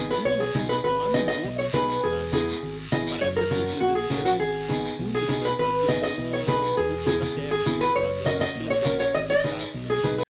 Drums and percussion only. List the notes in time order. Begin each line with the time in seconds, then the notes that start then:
0.11 short guiro
0.26 long guiro
0.55 high conga, short guiro
0.70 short guiro
0.85 long guiro
1.14 high conga, short guiro
1.29 short guiro
1.44 long guiro
1.73 high conga, short guiro
1.88 short guiro
2.03 long guiro
2.33 high conga, short guiro
2.48 short guiro
2.62 long guiro
2.92 high conga, short guiro
3.07 short guiro
3.21 long guiro
3.51 high conga, short guiro
3.66 short guiro
3.81 long guiro
4.10 high conga, short guiro
4.26 short guiro
4.41 long guiro
4.70 high conga, short guiro
4.85 short guiro
5.00 long guiro
5.29 high conga, short guiro
5.44 short guiro
5.59 long guiro
5.89 high conga, short guiro
6.03 short guiro
6.18 long guiro
6.48 high conga, short guiro
6.62 short guiro
6.77 long guiro
7.07 high conga, short guiro
7.22 high conga, short guiro
7.37 long guiro
7.66 high conga, short guiro
7.81 short guiro
7.96 long guiro
8.25 high conga, short guiro
8.40 high conga, short guiro
8.55 long guiro
8.85 high conga, short guiro
8.99 short guiro
9.14 long guiro
9.44 high conga, short guiro
9.59 short guiro
9.74 long guiro
10.04 high conga, short guiro
10.18 short guiro